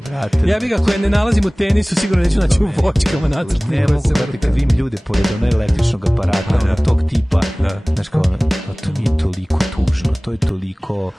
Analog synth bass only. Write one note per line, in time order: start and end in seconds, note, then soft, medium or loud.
0.33 0.53 D#2 loud
0.78 0.85 D#2 loud
0.88 0.95 C2 soft
1.05 1.12 C2 medium
1.32 1.40 D#2 medium
1.60 1.64 D#2 soft
1.70 1.82 D#2 medium
2.24 2.64 G#1 loud
2.96 3.03 G#1 loud
3.06 3.13 A#1 soft
3.23 3.30 A#1 medium
3.50 3.58 G#1 medium
3.61 3.67 G#2 soft
3.77 3.85 G#2 medium
4.05 4.12 G#1 medium
4.42 4.82 A#1 medium
5.14 5.21 A#1 loud
5.25 5.31 C2 soft
5.42 5.49 C2 medium
5.69 5.76 A#1 medium
5.79 5.91 A#2 loud
6.06 6.18 A#2 loud
6.24 6.31 F2 medium
6.50 6.58 C2 medium
6.61 6.73 C#2 medium
6.78 6.85 D2 loud
6.88 7.08 D#2 loud
7.33 7.40 F2 medium
7.43 7.50 D#2 soft
7.60 7.67 D#2 medium
7.87 7.94 D#2 medium
7.97 8.04 D#3 soft
8.14 8.21 D#3 medium
8.41 8.49 D#2 loud
9.06 9.26 D#2 loud
9.50 9.58 D#2 loud
9.61 9.67 C2 soft
9.78 9.85 C2 medium
10.05 10.12 D#2 medium
10.32 10.36 D#2 soft
10.43 10.49 D#2 medium